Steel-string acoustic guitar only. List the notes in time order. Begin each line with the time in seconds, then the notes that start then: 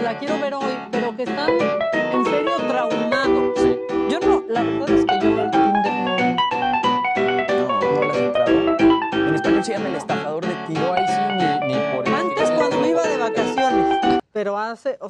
Already playing: D3 F#3 A3 C#4 F#4
0.27 D3 F#3 A3 C#4 F#4
0.60 D3 F#3 A3 C#4 F#4
0.93 D3 F#3 A3 C#4 F#4
1.26 D3 F#3 A3 C#4 F#4
1.59 D3 F#3 A3 C#4 F#4
1.92 D#3 F#3 B3 D#4 A4
2.25 D#3 F#3 B3 D#4 A4
2.58 D#3 F#3 B3 D#4 A4
2.90 D#3 F#3 B3 D#4 A4
3.23 E3 B3 D4 G4
3.56 E3 B3 D4 G4
3.89 E3 B3 D4 G4
4.21 E3 B3 D4 G4
4.55 A2 E3 G3 C#4 E4 A4
4.87 A2 E3 G3 C#4 E4 A4
5.20 A2 E3 G3 C#4 E4 A4
5.52 A2 E3 G3 C#4 E4 A4
5.85 B2 F#3 B3 D4 F#4
6.18 B2 F#3 B3 D4 F#4
6.51 B2 F#3 B3 D4 F#4
6.83 B2 F#3 B3 D4 F#4
7.15 B2 G3 B3 D4 F#4
7.48 B2 G3 B3 D4 F#4
7.81 B2 G3 B3 D4 F#4
8.13 B2 G3 B3 D4 F#4
8.46 A2 E3 G3 C#4 E4 A4
8.79 A2 E3 G3 C#4 E4 A4
9.12 A2 E3 G3 C#4 E4 A4
9.44 A2 E3 G3 C#4 E4 A4
9.76 D3 F#3 A3 C#4 F#4
10.09 D3 F#3 A3 C#4 F#4
10.42 D3 F#3 A3 C#4 F#4
10.75 D3 F#3 A3 C#4 F#4
11.07 D3 F#3 A3 C#4 F#4
11.39 D3 F#3 A3 C#4 F#4
11.73 D3 F#3 A3 C#4 F#4
12.05 D3 F#3 A3 C#4 F#4
12.38 D#3 F#3 B3 D#4 A4
12.71 D#3 F#3 B3 D#4 A4
13.04 D#3 F#3 B3 D#4 A4
13.37 D#3 F#3 B3 D#4 A4
13.69 E3 B3 D4 G4
14.02 E3 B3 D4 G4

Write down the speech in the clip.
La quiero ver hoy, pero que están en serio traumados. Sí. Yo no, la verdad es que yo Tinder no. No. ¿No la has entrado? En español se llama El estafador de Tinder. Yo ahí sí ni, ni por Antes cuando me iba de vacaciones, pero hace, o